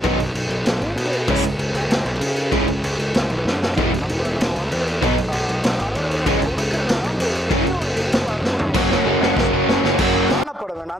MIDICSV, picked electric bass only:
0, 0, Header, 1, 2, 480
1, 0, Start_track
1, 0, Tempo, 311042
1, 68, Time_signature, 4, 2, 24, 8
1, 16102, End_track
2, 0, Start_track
2, 0, Title_t, "Picked electric bass"
2, 0, Program_c, 0, 34
2, 57, Note_on_c, 0, 35, 87
2, 279, Note_off_c, 0, 35, 0
2, 289, Note_on_c, 0, 35, 86
2, 516, Note_off_c, 0, 35, 0
2, 525, Note_on_c, 0, 35, 95
2, 752, Note_off_c, 0, 35, 0
2, 761, Note_on_c, 0, 35, 93
2, 1003, Note_off_c, 0, 35, 0
2, 1018, Note_on_c, 0, 35, 91
2, 1246, Note_off_c, 0, 35, 0
2, 1255, Note_on_c, 0, 32, 90
2, 1475, Note_off_c, 0, 32, 0
2, 1484, Note_on_c, 0, 47, 93
2, 1953, Note_off_c, 0, 47, 0
2, 1976, Note_on_c, 0, 37, 94
2, 2198, Note_off_c, 0, 37, 0
2, 2208, Note_on_c, 0, 37, 94
2, 2430, Note_off_c, 0, 37, 0
2, 2439, Note_on_c, 0, 37, 92
2, 2682, Note_off_c, 0, 37, 0
2, 2689, Note_on_c, 0, 37, 88
2, 2911, Note_off_c, 0, 37, 0
2, 2920, Note_on_c, 0, 37, 86
2, 3160, Note_off_c, 0, 37, 0
2, 3169, Note_on_c, 0, 35, 95
2, 3397, Note_off_c, 0, 35, 0
2, 3406, Note_on_c, 0, 49, 96
2, 3875, Note_off_c, 0, 49, 0
2, 3886, Note_on_c, 0, 37, 104
2, 4114, Note_off_c, 0, 37, 0
2, 4123, Note_on_c, 0, 37, 87
2, 4364, Note_off_c, 0, 37, 0
2, 4376, Note_on_c, 0, 37, 94
2, 4598, Note_off_c, 0, 37, 0
2, 4607, Note_on_c, 0, 37, 86
2, 4847, Note_off_c, 0, 37, 0
2, 4853, Note_on_c, 0, 37, 86
2, 5082, Note_off_c, 0, 37, 0
2, 5091, Note_on_c, 0, 35, 80
2, 5317, Note_off_c, 0, 35, 0
2, 5326, Note_on_c, 0, 42, 91
2, 5795, Note_off_c, 0, 42, 0
2, 5825, Note_on_c, 0, 28, 100
2, 6051, Note_off_c, 0, 28, 0
2, 6060, Note_on_c, 0, 28, 91
2, 6293, Note_off_c, 0, 28, 0
2, 6300, Note_on_c, 0, 28, 96
2, 6533, Note_off_c, 0, 28, 0
2, 6555, Note_on_c, 0, 28, 90
2, 6781, Note_off_c, 0, 28, 0
2, 6790, Note_on_c, 0, 28, 95
2, 7018, Note_off_c, 0, 28, 0
2, 7035, Note_on_c, 0, 37, 88
2, 7262, Note_off_c, 0, 37, 0
2, 7274, Note_on_c, 0, 40, 88
2, 7729, Note_off_c, 0, 40, 0
2, 7749, Note_on_c, 0, 35, 96
2, 7967, Note_off_c, 0, 35, 0
2, 7977, Note_on_c, 0, 35, 82
2, 8212, Note_off_c, 0, 35, 0
2, 8226, Note_on_c, 0, 35, 98
2, 8457, Note_off_c, 0, 35, 0
2, 8466, Note_on_c, 0, 35, 90
2, 8693, Note_off_c, 0, 35, 0
2, 8702, Note_on_c, 0, 35, 92
2, 8935, Note_off_c, 0, 35, 0
2, 8946, Note_on_c, 0, 32, 95
2, 9177, Note_off_c, 0, 32, 0
2, 9187, Note_on_c, 0, 39, 90
2, 9645, Note_off_c, 0, 39, 0
2, 9654, Note_on_c, 0, 37, 97
2, 9884, Note_off_c, 0, 37, 0
2, 9893, Note_on_c, 0, 37, 85
2, 10121, Note_off_c, 0, 37, 0
2, 10131, Note_on_c, 0, 37, 96
2, 10360, Note_off_c, 0, 37, 0
2, 10369, Note_on_c, 0, 37, 84
2, 10607, Note_off_c, 0, 37, 0
2, 10627, Note_on_c, 0, 37, 98
2, 10847, Note_off_c, 0, 37, 0
2, 10856, Note_on_c, 0, 35, 91
2, 11070, Note_off_c, 0, 35, 0
2, 11080, Note_on_c, 0, 41, 94
2, 11551, Note_off_c, 0, 41, 0
2, 11581, Note_on_c, 0, 30, 101
2, 11794, Note_off_c, 0, 30, 0
2, 11803, Note_on_c, 0, 30, 90
2, 12031, Note_off_c, 0, 30, 0
2, 12040, Note_on_c, 0, 30, 85
2, 12278, Note_off_c, 0, 30, 0
2, 12287, Note_on_c, 0, 30, 90
2, 12521, Note_off_c, 0, 30, 0
2, 12530, Note_on_c, 0, 30, 97
2, 12757, Note_off_c, 0, 30, 0
2, 12767, Note_on_c, 0, 28, 85
2, 12984, Note_off_c, 0, 28, 0
2, 12994, Note_on_c, 0, 42, 103
2, 13468, Note_off_c, 0, 42, 0
2, 13485, Note_on_c, 0, 30, 100
2, 13808, Note_off_c, 0, 30, 0
2, 13972, Note_on_c, 0, 30, 90
2, 14135, Note_off_c, 0, 30, 0
2, 14221, Note_on_c, 0, 30, 80
2, 14381, Note_off_c, 0, 30, 0
2, 14451, Note_on_c, 0, 30, 92
2, 14614, Note_off_c, 0, 30, 0
2, 14696, Note_on_c, 0, 30, 88
2, 14857, Note_off_c, 0, 30, 0
2, 14936, Note_on_c, 0, 30, 99
2, 15097, Note_off_c, 0, 30, 0
2, 15187, Note_on_c, 0, 30, 108
2, 15345, Note_off_c, 0, 30, 0
2, 15406, Note_on_c, 0, 30, 106
2, 15634, Note_off_c, 0, 30, 0
2, 15670, Note_on_c, 0, 30, 91
2, 15887, Note_off_c, 0, 30, 0
2, 15911, Note_on_c, 0, 30, 91
2, 16102, Note_off_c, 0, 30, 0
2, 16102, End_track
0, 0, End_of_file